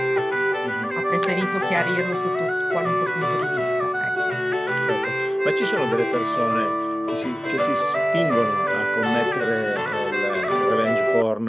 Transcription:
Already playing: C3 E3 A3 G4 C5
0.16 E3 A3 G4 A4
0.31 G2 D3 B3 G4 B4
0.52 D3 B3 G4 A4
0.66 G2 D3 B3 G4 B4
0.84 D5
0.91 C5
1.04 D5
1.24 D3 B3 G4 C5
1.39 G2 D3 B3 G4
1.61 D3 B3 G4 A4
1.75 B2 D3 A3 F#4 B4
1.98 D3 A3 F#4 C5
2.12 B2 D3 A3 F#4 D5
2.35 E5
2.49 F#5
2.70 D3 A3 F#4 E5
2.84 B2 D3 A3 F#4 D5
3.07 D3 A3 F#4 B4
3.21 B2 D3 A3 F#4 D5
3.43 D3 A3 F#4 F#5
3.57 B2 D3 A3 F#4 E5
3.80 D5
3.94 F#5
4.16 D3 A3 F#4 F#5
4.30 B2 D3 A3 F#4
4.52 D3 A3 F#4 A4
4.67 C3 E3 A3 G4 B4
4.89 E3 A3 G4 A4
5.04 C3 E3 A3 G4 C5
5.40 C5
5.62 E3 A3 G4 B4
5.76 C3 E3 A3 G4 A4
5.93 D5
5.98 E3 A3 G4 C5
6.13 A2 D3 A3 E4 D5
6.34 D3 A3 E4
6.49 A2 D3 A3 E4
7.08 D3 A3 E4
7.21 A2 D3 A3 E4
7.44 D3 A3 E4 C5
7.58 G2 D3 B3 D4 D5
7.80 D3 B3 D4
7.94 G2 D3 B3 D4 E5
8.17 D3 B3 D4
8.30 G2 D3 B3 D4 D5
8.67 G2 D3 B3 D4 B4
9.03 A2 D3 A3 F#4 A4
9.26 D3 A3 F#4
9.32 G4
9.40 A2 D3 A3 F#4
9.63 F#4
9.77 A2 D3 A3 F#4 A4
9.86 B4
9.92 A4
10.05 A4
10.12 A2 D3 A3 F#4 C5
10.29 D5
10.34 D3 A3 F#4 C5
10.44 E5
10.48 G2 D3 B3 G4 D5
10.71 D3 B3 G4
10.85 G2 D3 B3 G4 E5
11.07 D3 B3 G4

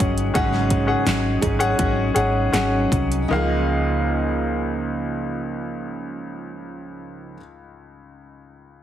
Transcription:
Already playing: F#3 C#4 D#4 G#4 F#5
0.00 G1, kick, closed hi-hat
0.18 closed hi-hat
0.34 G#1 G#2 C#3 F#3 C#4 D#4 G#4 F#5, kick, closed hi-hat
0.53 snare
0.70 kick, closed hi-hat
0.87 C#4 G#4 F#5
1.05 G#1 F#3 C#4 D#4 G#4, snare, clap, closed hi-hat
1.41 G#1 F#3 C#4 D#4 G#4, kick, closed hi-hat
1.59 C#4 G#4 F#5, closed hi-hat
1.79 G#1 F#3 C#4 D#4 G#4, kick, closed hi-hat
2.14 G#1 F#3 C#4 D#4 G#4 F#5, closed hi-hat
2.52 G#1 F#3 C#4 D#4 G#4 F#5, snare, clap, closed hi-hat
2.92 C2, kick, closed hi-hat
3.12 closed hi-hat
3.28 C#2 C#3 F3 D#4 A#4
3.32 A#3 D#4 G#4 F5

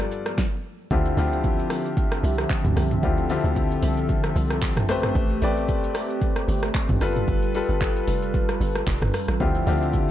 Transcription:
Already playing: G2 F3 G3 B3 F4 A4 B4 D5
0.12 shaker
0.26 cross-stick, shaker
0.38 kick, snare
0.91 D2 D3 F3 C4 E4 F4 G4 E5, kick, shaker
1.05 shaker
1.17 D2 D3 C4 E4 F4 G4, open hi-hat, shaker
1.32 shaker
1.44 kick, shaker
1.59 shaker
1.70 cross-stick, open hi-hat, shaker
1.85 shaker
1.97 kick, shaker
2.12 cross-stick, shaker
2.23 C2, open hi-hat, shaker
2.38 cross-stick, shaker
2.50 kick, clap, shaker
2.65 D2, mid tom, shaker
2.76 C2, cross-stick, open hi-hat, shaker
2.91 mid tom, shaker
3.03 D2 D3 C4 E4 F4 G4 A4, kick, shaker
3.18 shaker
3.30 D3 C4 E4 F4 G4, open hi-hat, shaker
3.44 D2, shaker
3.56 kick, shaker
3.72 shaker
3.83 C2, open hi-hat, shaker
3.97 shaker
4.09 kick, shaker
4.24 cross-stick, shaker
4.36 C2, open hi-hat, shaker
4.50 cross-stick, shaker
4.62 kick, clap, shaker
4.77 cross-stick, mid tom, shaker
4.89 A1 A3 C4 G4 B4 C5, cross-stick, open hi-hat, shaker
5.03 cross-stick, mid tom, shaker
5.15 A1, kick, shaker
5.30 shaker
5.42 A1 A3 G4 B4 D5, open hi-hat, shaker
5.57 shaker
5.68 kick, shaker
5.84 shaker
5.95 cross-stick, open hi-hat, shaker
6.10 shaker
6.22 kick, shaker
6.36 cross-stick, shaker
6.48 G1, open hi-hat, shaker
6.63 cross-stick, shaker
6.75 kick, clap, shaker
6.89 A1, mid tom, shaker
7.01 G1 G3 F4 A4 B4, cross-stick, open hi-hat, shaker
7.16 mid tom, shaker
7.28 G1, kick, shaker
7.42 shaker
7.55 G3 F4 A4 B4, open hi-hat, shaker
7.69 G1, shaker
7.81 kick, clap, shaker
7.96 shaker
8.08 F1, open hi-hat, shaker
8.22 shaker
8.34 kick, shaker
8.49 cross-stick, shaker
8.60 G1, open hi-hat, shaker
8.75 cross-stick, shaker
8.87 F1, kick, clap, shaker
9.02 G1, cross-stick, mid tom, shaker
9.14 cross-stick, open hi-hat, shaker
9.28 A1, cross-stick, shaker
9.40 D2 D3 F3 C4 E4 F4 G4 E5, kick, shaker
9.55 shaker
9.67 D2 D3 C4 E4 F4 G4, open hi-hat, shaker
9.82 shaker
9.93 kick, shaker

